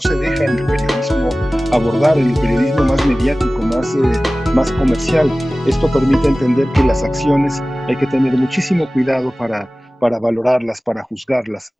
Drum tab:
HH |x--------x-----------x--------x-----x-----x-x-x-|x--------x--------x--------------x--x-----o-----|x--------x-----------x--------x-----x-----x-x-x-|x--------x--------x--------------x--------------|
CP |------------------------x-----------------------|------------------------------------x-----------|------------------------x-----------------------|------------------------------------------------|
SD |------------------------o-----------------------|------------------------------r-----o-----------|------------------------o-----------------------|------------------------------r-----------------|
FT |------------------------------------------------|------------------------------------------------|------------------------------------------------|------------------------------------------------|
BD |------------------------------------------------|------------------------------------------------|------------------------------------------------|------------------------------------------------|

HH |------------------------------------------------|------------------------------------------------|
CP |x-----------------------------------------------|------------------------------------------------|
SD |------------------------------------------------|------------------------------------------------|
FT |o-----------------------------------------------|------------------------------------------------|
BD |o-----------------------------------------------|------------------------------------------------|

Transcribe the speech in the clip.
se deja en el periodismo abordar, en el periodismo más mediático, más, eh, más comercial. Esto permite entender que las acciones hay que tener muchísimo cuidado para, para valorarlas, para juzgarlas.